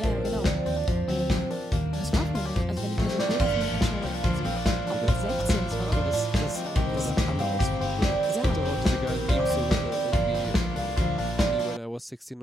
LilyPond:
<<
  \new Staff \with { instrumentName = "Soft synth lead" } { \time 4/4 \key g \minor \tempo 4 = 143 bes'4 d''4 c''4. bes'8~ | bes'4. r2 d''8~ | d''4 r8 f''4 f''8 d''4 | c''4. bes'8 d''4. ees''8~ |
ees''4 r8 f''4 f''8 d''4 | c''4. bes'8 d''4. d''8~ | d''4 r8 f''4 f''8 d''4 | }
  \new Staff \with { instrumentName = "Clean electric guitar" } { \time 4/4 \key g \minor f8 c'8 f8 c'16 d'16 f8 c'8 f8 d'8 | bes8 d'8 bes8 f'16 g'16 f8 c'8 a8 g'8 | <bes f'>8 d'8 f'8 c'16 d'16 f'8 c'16 d'16 f'8 d'8 | <f f'>8 c'16 d'16 f'8 d'8 f'8 d'8 f'8 c'16 d'16 |
<ees g'>8 c'8 g'8 c'8 g'8 c'8 g'8 c'8 | <ees g'>8 c'8 g'8 c'8 f'16 g'16 c'8 g'8 c'8 | <bes f'>8 c'16 d'16 f'8 d'8 f'8 d'8 f'8 d'8 | }
  \new Staff \with { instrumentName = "Steel-string acoustic guitar" } { \time 4/4 \key g \minor <bes, d f c' d'>8 <f c' d'>8 <bes, d f c' d'>8 <f c' d'>8 <d f c' d'>8 <f c' d'>8 <bes, d f c' d'>8 <f c' d'>8 | <ees g bes d'>8 <g bes d'>8 <ees g bes d'>8 <g bes d'>8 <g c' f' a'>8 <c' f' a'>8 <f g c' f' a'>8 <c' f' a'>8 | <g, d f bes d'>8 <f bes d'>8 <d f bes d'>8 <f bes d'>8 <g, d f bes d'>8 <f bes d'>8 <d f bes d'>8 <f bes d'>8 | <bes, f a d'>8 <f a d'>8 <bes, f a d'>8 <f a d'>8 <bes, f a d'>8 <f a d'>8 <bes, f a d'>8 <f a d'>8 |
<c ees bes c' g'>8 <bes c' g'>8 <ees bes c' g'>8 <bes c' g'>8 <c ees bes c' g'>8 <bes c' g'>8 <ees bes c' g'>8 <bes c' g'>8 | <f, c ees bes c' g'>8 <ees bes c' g'>8 <ees bes c' g'>8 <ees bes c' g'>8 <f, c ees bes c' g'>8 <ees bes c' g'>8 <ees bes c' g'>8 <ees bes c' g'>8 | <g, d f bes d'>8 <f bes d'>8 <d f bes d'>8 <f bes d'>8 <g, d f bes d'>8 <f bes d'>8 <d f bes d'>8 <f bes d'>8 | }
  \new Staff \with { instrumentName = "Fingered electric bass" } { \clef bass \time 4/4 \key g \minor bes,,8. c,16 d,8 ees,8 f,8 d,4 r8 | ees,8. d,16 ees,8 d,8 f,8 a,4 r8 | g,,8. a,,16 r8 c,8 d,8 bes,,4 r8 | bes,,8. a,,16 bes,,8 a,,8 f,8 a,4 r8 |
c,8. d,16 ees,8 g,8 g,,8 g,,4 r8 | f,,8. bes,,16 c,8 bes,,8 c,8 ees,4 r8 | g,,8. a,,16 bes,,8 c,8 d,8 bes,,4 r8 | }
  \new DrumStaff \with { instrumentName = "Drums" } \drummode { \time 4/4 <hh bd>8 hho8 <hh bd sn>8 hho8 <hh bd>8 hho8 <hh bd sn>8 hho8 | <hh bd>8 hho8 <hh bd sn>8 hho8 <hh bd>8 hho8 <bd sn>16 sn16 sn16 sn16 | <cymc bd>8 hho8 <hhp bd cymr sn>8 hho8 <hhp bd cymr>8 hho8 <hhp bd cymr sn>8 hho8 | <hhp bd cymr>8 hho8 <hhp bd cymr sn>8 hho8 <hhp bd cymr>8 hho8 <hhp bd cymr sn>8 hho8 |
<hhp bd cymr>8 hho8 <hhp bd cymr sn>8 hho8 <hhp bd cymr>8 hho8 <hhp bd cymr sn>8 hho8 | <hhp bd cymr>8 hho8 <hhp bd cymr sn>8 hho8 <hhp bd cymr>8 hho8 <hhp bd cymr sn>8 hho8 | <hhp bd cymr>8 hho8 <hhp bd cymr sn>8 hho8 <hhp bd cymr>8 hho8 <hhp bd cymr sn>8 hho8 | }
>>